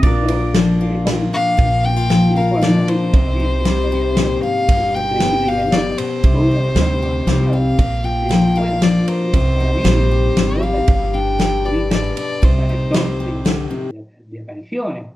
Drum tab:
RD |xxx-x-|x-x-xx|x-x-x-|x-x-xx|
SD |--o-o-|--o-o-|--o-o-|--o-o-|
BD |o-----|o-----|o-----|o-----|

RD |x-x-x-|x-x-xx|x-x-x-|x-x-xx|
SD |--o-o-|--o-o-|--o-o-|--o-o-|
BD |o-----|o-----|o-----|o-----|

RD |x-x-x-|
SD |--o-o-|
BD |o-----|